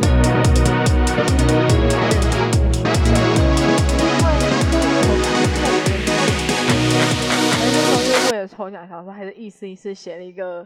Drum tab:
HH |x-x-xxx-x-x-xxx-|x-x-xxx-x-x-xxx-|x-x-xxx-x-x-xxx-|x-x-xxx-x-x-xxx-|
CP |----------------|----------------|----------------|----------------|
BD |o---o---o---o---|o---o---o---o---|o---o---o---o---|o---o---o---o---|

HH |x-x-xxx-x-x-xxx-|
CP |x--x--x-x-----x-|
BD |o---o---o---o---|